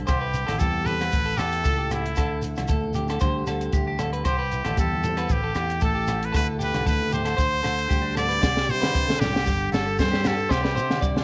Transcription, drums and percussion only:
0.08 kick medium
0.08 cross-stick medium
0.08 closed hi-hat soft
0.08 low agogo medium
0.08 shekere medium
0.34 closed hi-hat soft
0.34 shekere medium
0.48 cross-stick medium
0.48 closed hi-hat soft
0.48 high conga medium
0.48 low conga medium
0.48 low agogo medium
0.48 shekere soft
0.60 kick medium
0.60 closed hi-hat soft
0.60 shekere medium
0.75 high conga medium
0.86 closed hi-hat soft
0.86 low conga medium
0.86 shekere medium
1.00 cross-stick medium
1.00 closed hi-hat soft
1.00 low agogo medium
1.00 shekere soft
1.12 kick medium
1.12 closed hi-hat soft
1.12 high conga medium
1.12 shekere medium
1.38 cross-stick medium
1.38 closed hi-hat soft
1.38 low agogo medium
1.38 shekere medium
1.53 closed hi-hat soft
1.53 shekere soft
1.65 kick medium
1.65 closed hi-hat soft
1.65 shekere medium
1.90 cross-stick medium
1.90 closed hi-hat medium
1.90 low conga medium
1.90 low agogo medium
1.90 shekere medium
2.06 closed hi-hat medium
2.16 kick medium
2.16 cross-stick medium
2.16 closed hi-hat medium
2.16 low agogo medium
2.16 shekere medium
2.42 closed hi-hat soft
2.42 shekere medium
2.56 cross-stick medium
2.56 closed hi-hat soft
2.56 high conga medium
2.56 low conga medium
2.56 low agogo medium
2.56 shekere soft
2.68 kick medium
2.68 closed hi-hat medium
2.68 shekere medium
2.83 high conga medium
2.94 closed hi-hat soft
2.94 low conga medium
2.94 shekere medium
3.08 cross-stick medium
3.08 closed hi-hat soft
3.08 low agogo medium
3.08 shekere soft
3.20 kick medium
3.20 closed hi-hat medium
3.20 high conga medium
3.20 shekere medium
3.47 cross-stick medium
3.47 closed hi-hat soft
3.47 low agogo medium
3.47 shekere medium
3.61 closed hi-hat medium
3.61 shekere soft
3.73 kick medium
3.73 closed hi-hat soft
3.73 shekere medium
3.99 cross-stick medium
3.99 closed hi-hat medium
3.99 low conga medium
3.99 low agogo medium
3.99 shekere medium
4.13 closed hi-hat soft
4.25 kick medium
4.25 cross-stick medium
4.25 closed hi-hat soft
4.25 low agogo medium
4.25 shekere medium
4.51 closed hi-hat soft
4.51 shekere medium
4.65 cross-stick medium
4.65 closed hi-hat soft
4.65 high conga medium
4.65 low conga medium
4.65 low agogo medium
4.65 shekere soft
4.77 kick medium
4.77 closed hi-hat soft
4.77 shekere medium
4.92 high conga medium
5.04 closed hi-hat soft
5.04 low conga medium
5.04 shekere medium
5.17 cross-stick medium
5.17 closed hi-hat soft
5.17 low agogo medium
5.17 shekere soft
5.29 kick medium
5.29 closed hi-hat soft
5.29 high conga medium
5.29 shekere medium
5.55 cross-stick medium
5.55 closed hi-hat soft
5.55 low agogo medium
5.55 shekere medium
5.70 closed hi-hat soft
5.70 shekere soft
5.81 kick medium
5.81 closed hi-hat soft
5.81 shekere medium
6.07 cross-stick medium
6.07 closed hi-hat medium
6.07 low conga medium
6.07 low agogo medium
6.07 shekere medium
6.23 closed hi-hat soft
6.34 kick medium
6.34 cross-stick medium
6.34 closed hi-hat medium
6.34 low agogo medium
6.34 shekere medium
6.60 closed hi-hat soft
6.60 high conga medium
6.60 shekere medium
6.74 cross-stick medium
6.74 closed hi-hat soft
6.74 high conga medium
6.74 low conga medium
6.74 low agogo medium
6.87 kick medium
6.87 closed hi-hat medium
6.87 shekere medium
7.01 high conga medium
7.12 closed hi-hat soft
7.12 low conga medium
7.12 shekere medium
7.26 cross-stick medium
7.26 closed hi-hat medium
7.26 low agogo medium
7.26 shekere soft
7.38 kick medium
7.38 closed hi-hat soft
7.38 shekere medium
7.64 cross-stick medium
7.64 closed hi-hat soft
7.64 low agogo medium
7.64 shekere medium
7.79 closed hi-hat medium
7.79 shekere soft
7.91 kick medium
7.91 closed hi-hat soft
7.91 shekere medium
8.17 cross-stick medium
8.17 closed hi-hat medium
8.17 low conga medium
8.17 low agogo medium
8.17 shekere medium
8.31 closed hi-hat medium
8.43 kick loud
8.43 snare medium
8.43 low agogo medium
8.43 shekere medium
8.57 snare medium
8.69 shekere medium
8.82 snare medium
8.82 high conga medium
8.82 low agogo medium
8.82 shekere soft
8.95 kick loud
8.95 shekere medium
9.09 snare medium
9.09 high conga medium
9.21 snare medium
9.21 low conga medium
9.21 shekere loud
9.34 snare medium
9.34 low agogo medium
9.34 shekere soft
9.46 kick medium
9.46 shekere medium
9.72 snare medium
9.72 low agogo medium
9.72 shekere medium
9.99 kick medium
9.99 snare medium
9.99 shekere medium
10.13 snare medium
10.24 snare medium
10.24 low conga medium
10.24 low agogo medium
10.24 shekere loud
10.39 shekere soft
10.50 kick medium
10.50 snare medium
10.50 low agogo medium
10.50 shekere medium
10.65 snare medium
10.77 shekere loud
10.90 snare medium
10.90 high conga medium
10.90 low agogo medium
10.90 shekere soft
11.02 kick loud
11.02 shekere medium
11.16 snare medium
11.16 high conga medium

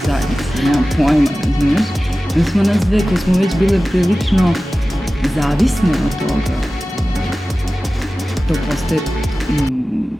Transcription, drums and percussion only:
0.04 kick loud
0.04 closed hi-hat medium
0.04 crash loud
0.22 closed hi-hat medium
0.22 shaker medium
0.30 snare soft
0.30 closed hi-hat soft
0.39 snare loud
0.39 closed hi-hat medium
0.39 closed hi-hat loud
0.47 snare medium
0.56 closed hi-hat medium
0.56 shaker medium
0.65 snare medium
0.65 shaker soft
0.74 closed hi-hat loud
0.74 closed hi-hat medium
0.91 kick loud
0.91 closed hi-hat medium
0.91 open hi-hat medium
0.91 shaker medium
1.08 snare loud
1.08 closed hi-hat medium
1.17 snare soft
1.26 closed hi-hat medium
1.26 shaker medium
1.35 shaker soft
1.43 kick loud
1.43 closed hi-hat medium
1.52 snare soft
1.60 closed hi-hat medium
1.60 shaker medium
1.69 snare soft
1.77 snare loud
1.77 closed hi-hat loud
1.95 kick loud
1.95 closed hi-hat medium
1.95 shaker medium
2.04 snare soft
2.04 shaker soft
2.12 closed hi-hat medium
2.30 kick medium
2.30 snare loud
2.30 closed hi-hat medium
2.30 shaker medium
2.38 snare medium
2.38 closed hi-hat medium
2.43 snare medium
2.43 closed hi-hat medium
2.47 snare loud
2.47 closed hi-hat medium
2.56 snare soft
2.64 snare loud
2.64 closed hi-hat medium
2.64 shaker medium
2.73 snare loud
2.73 snare soft
2.73 closed hi-hat medium
2.73 shaker soft
2.81 kick loud
2.81 closed hi-hat medium
2.99 closed hi-hat medium
2.99 shaker medium
3.08 snare soft
3.08 closed hi-hat soft
3.16 snare loud
3.16 closed hi-hat medium
3.26 snare medium
3.34 closed hi-hat medium
3.34 shaker medium
3.42 snare medium
3.42 shaker soft
3.51 closed hi-hat medium
3.69 kick loud
3.69 closed hi-hat medium
3.69 open hi-hat medium
3.69 shaker medium
3.86 snare loud
3.86 closed hi-hat medium
3.95 snare soft
4.03 closed hi-hat medium
4.03 shaker medium
4.12 shaker soft
4.21 kick loud
4.21 closed hi-hat medium
4.30 snare soft
4.38 closed hi-hat medium
4.38 shaker medium
4.47 snare soft
4.55 snare loud
4.55 closed hi-hat medium
4.73 kick loud
4.73 closed hi-hat medium
4.73 shaker medium
4.82 snare soft
4.82 shaker soft
4.90 closed hi-hat medium
5.07 kick medium
5.07 closed hi-hat medium
5.07 shaker medium
5.24 snare loud
5.24 closed hi-hat medium
5.33 snare soft
5.42 closed hi-hat medium
5.42 shaker medium
5.51 snare soft
5.51 shaker soft
5.59 kick loud
5.59 closed hi-hat medium
5.76 closed hi-hat medium
5.76 shaker medium
5.85 snare soft
5.85 closed hi-hat soft
5.94 snare loud
5.94 closed hi-hat medium
6.03 snare medium
6.11 closed hi-hat medium
6.11 shaker medium
6.20 snare medium
6.20 shaker soft
6.29 closed hi-hat medium
6.46 kick loud
6.46 closed hi-hat medium
6.46 open hi-hat medium
6.46 shaker medium
6.62 snare loud
6.62 closed hi-hat medium
6.73 snare soft
6.81 closed hi-hat medium
6.81 shaker medium
6.89 shaker soft
6.98 kick loud
6.98 closed hi-hat medium
7.07 snare soft
7.16 closed hi-hat medium
7.16 shaker medium
7.24 snare soft
7.32 snare loud
7.32 closed hi-hat medium
7.50 kick loud
7.50 closed hi-hat medium
7.50 shaker medium
7.59 snare soft
7.59 shaker soft
7.67 closed hi-hat medium
7.84 kick medium
7.84 snare loud
7.84 closed hi-hat medium
7.84 shaker medium
7.93 snare medium
7.93 closed hi-hat medium
7.98 snare medium
7.98 closed hi-hat medium
8.02 snare loud
8.02 closed hi-hat medium
8.11 snare soft
8.19 snare loud
8.19 closed hi-hat medium
8.19 shaker medium
8.28 snare loud
8.28 snare soft
8.28 closed hi-hat medium
8.28 shaker soft
8.37 kick loud
8.37 closed hi-hat medium
8.54 closed hi-hat medium
8.54 shaker medium
8.63 snare soft
8.63 closed hi-hat soft
8.71 snare loud
8.71 closed hi-hat medium
8.80 snare medium
8.89 closed hi-hat medium
8.89 shaker medium
8.97 snare medium
8.97 shaker soft
9.06 closed hi-hat medium
9.23 kick loud
9.23 closed hi-hat medium
9.23 open hi-hat medium
9.23 shaker medium
9.41 snare loud
9.41 closed hi-hat loud
9.41 closed hi-hat medium
9.50 snare soft
9.57 closed hi-hat medium
9.57 shaker medium

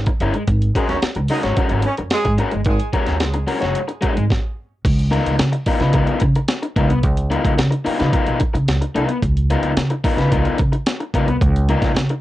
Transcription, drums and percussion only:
0.06 kick loud
0.06 closed hi-hat medium
0.20 closed hi-hat medium
0.34 closed hi-hat soft
0.48 kick loud
0.48 closed hi-hat medium
0.62 closed hi-hat medium
0.75 kick medium
0.75 closed hi-hat medium
0.89 snare soft
0.89 closed hi-hat medium
1.02 snare loud
1.02 closed hi-hat medium
1.15 closed hi-hat medium
1.29 open hi-hat medium
1.43 snare soft
1.43 closed hi-hat medium
1.57 kick loud
1.57 closed hi-hat medium
1.69 closed hi-hat soft
1.82 closed hi-hat medium
1.97 closed hi-hat medium
2.10 snare loud
2.10 closed hi-hat loud
2.25 kick medium
2.25 closed hi-hat medium
2.38 closed hi-hat medium
2.51 closed hi-hat soft
2.65 kick loud
2.65 closed hi-hat medium
2.80 closed hi-hat medium
2.93 kick medium
2.93 closed hi-hat medium
3.07 snare soft
3.07 closed hi-hat medium
3.20 snare loud
3.20 closed hi-hat medium
3.34 closed hi-hat medium
3.48 open hi-hat medium
3.62 snare soft
3.62 closed hi-hat medium
3.75 closed hi-hat medium
3.89 closed hi-hat soft
4.02 kick medium
4.02 closed hi-hat medium
4.17 closed hi-hat medium
4.30 kick loud
4.30 snare medium
4.85 kick loud
4.85 closed hi-hat medium
4.85 crash medium
4.99 closed hi-hat medium
5.13 closed hi-hat medium
5.26 closed hi-hat medium
5.39 snare loud
5.39 closed hi-hat medium
5.53 closed hi-hat medium
5.66 kick loud
5.66 open hi-hat medium
5.80 snare soft
5.80 closed hi-hat medium
5.93 kick medium
5.93 closed hi-hat loud
6.07 closed hi-hat soft
6.20 kick medium
6.20 closed hi-hat medium
6.35 closed hi-hat medium
6.48 snare loud
6.48 closed hi-hat loud
6.63 closed hi-hat medium
6.76 kick medium
6.76 closed hi-hat medium
6.90 closed hi-hat soft
7.03 kick loud
7.03 closed hi-hat medium
7.17 closed hi-hat medium
7.31 closed hi-hat medium
7.45 kick medium
7.45 closed hi-hat medium
7.58 snare loud
7.58 closed hi-hat loud
7.72 closed hi-hat medium
7.86 open hi-hat medium
8.00 snare soft
8.00 closed hi-hat soft
8.13 kick loud
8.13 closed hi-hat loud
8.27 closed hi-hat medium
8.40 kick medium
8.40 closed hi-hat medium
8.55 closed hi-hat medium
8.68 snare loud
8.68 closed hi-hat loud
8.82 closed hi-hat medium
8.96 closed hi-hat medium
9.09 closed hi-hat soft
9.23 kick loud
9.23 closed hi-hat medium
9.37 closed hi-hat medium
9.50 closed hi-hat medium
9.63 closed hi-hat medium
9.77 snare loud
9.77 closed hi-hat loud
9.90 closed hi-hat medium
10.04 kick loud
10.04 open hi-hat medium
10.18 snare soft
10.18 closed hi-hat soft
10.32 kick medium
10.32 closed hi-hat medium
10.45 closed hi-hat soft
10.58 kick medium
10.58 closed hi-hat medium
10.73 closed hi-hat medium
10.86 snare loud
10.86 closed hi-hat loud
11.00 closed hi-hat medium
11.14 kick medium
11.14 closed hi-hat medium
11.28 closed hi-hat soft
11.41 kick loud
11.41 closed hi-hat medium
11.56 closed hi-hat medium
11.69 closed hi-hat medium
11.82 kick medium
11.82 snare soft
11.82 closed hi-hat medium
11.96 snare loud
11.96 closed hi-hat loud
12.09 closed hi-hat medium

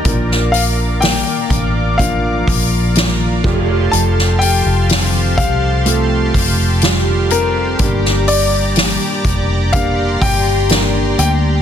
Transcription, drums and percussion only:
0.05 kick loud
0.05 hi-hat pedal medium
0.05 open hi-hat medium
0.31 snare soft
0.54 hi-hat pedal medium
0.54 open hi-hat medium
1.02 snare loud
1.02 hi-hat pedal medium
1.02 open hi-hat medium
1.50 kick medium
1.50 hi-hat pedal medium
1.50 open hi-hat medium
1.99 kick medium
1.99 hi-hat pedal medium
1.99 open hi-hat medium
2.48 kick medium
2.48 hi-hat pedal medium
2.48 open hi-hat medium
2.95 snare loud
2.95 hi-hat pedal medium
2.95 open hi-hat medium
3.44 kick loud
3.44 crash medium
3.93 hi-hat pedal medium
3.93 open hi-hat medium
4.18 snare soft
4.41 hi-hat pedal medium
4.41 open hi-hat medium
4.89 snare loud
4.89 hi-hat pedal medium
4.89 open hi-hat medium
5.38 kick loud
5.38 hi-hat pedal medium
5.38 open hi-hat medium
5.86 hi-hat pedal medium
5.86 open hi-hat medium
6.34 kick medium
6.34 hi-hat pedal medium
6.34 open hi-hat medium
6.82 snare loud
6.82 hi-hat pedal medium
6.82 open hi-hat medium
7.30 hi-hat pedal medium
7.30 open hi-hat medium
7.79 kick loud
7.79 hi-hat pedal medium
7.79 open hi-hat medium
8.05 snare soft
8.28 hi-hat pedal medium
8.28 open hi-hat medium
8.76 snare loud
8.76 hi-hat pedal medium
8.76 open hi-hat medium
9.24 kick medium
9.24 hi-hat pedal medium
9.24 open hi-hat medium
9.73 kick medium
9.73 hi-hat pedal medium
9.73 open hi-hat medium
10.21 kick medium
10.21 hi-hat pedal medium
10.21 open hi-hat medium
10.69 snare loud
10.69 hi-hat pedal medium
10.69 open hi-hat medium
11.19 hi-hat pedal medium
11.19 open hi-hat medium

